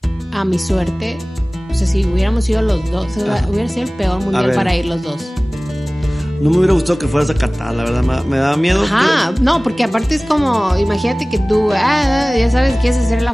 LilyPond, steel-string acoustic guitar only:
\new Staff \with { instrumentName = "Steel-string acoustic guitar" } { \clef bass \time 4/4 \key e \minor \tempo 4 = 90 e16 b16 r16 e16 e'16 e16 e16 b16 r16 e16 e'16 e16 e16 b16 r16 e16 | e'16 e16 e16 b16 r16 e16 e'16 e16 e16 b16 r16 e16 e'16 e16 e16 b16 | r16 d16 d'16 d16 d16 a16 r16 d16 d'16 d16 d16 a16 r16 d16 d'16 d16 | e16 c'16 r16 e16 e'16 e16 e16 c'16 r16 e16 e16 g'16 c'16 e'16 g'16 e'16 |
e'16 e16 e16 b16 r16 e16 e'16 e16 e16 b16 r16 e16 e'16 e16 e16 b16 | }